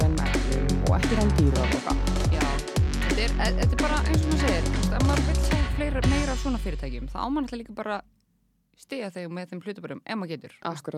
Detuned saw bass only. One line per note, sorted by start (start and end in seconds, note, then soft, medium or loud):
0.00 0.34 F#1 medium
0.35 0.85 F#1 loud
0.87 1.02 G1 medium
1.04 1.20 E1 loud
1.21 1.71 C#2 loud
1.90 2.23 F#1 loud
2.25 2.40 G1 loud
2.42 2.58 E1 medium
2.76 3.09 F#1 medium
3.11 3.61 F#1 loud
3.62 3.78 G1 loud
3.80 3.96 E1 loud
3.97 4.47 C#2 loud
4.49 4.99 F#1 loud
5.00 5.51 C#2 medium
5.52 5.62 F#1 loud
6.04 6.20 F#1 loud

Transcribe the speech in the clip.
venn með efnum og ekki rándýrar og hvað. Já, þetta er, e- þetta er bara eins og maður segir þú veist, ef maður vil sjá fleira, meira af svona fyrirtækjum þá á maður alltaf líka bara stiga þau með þeim hlutabörum, ef maður getur.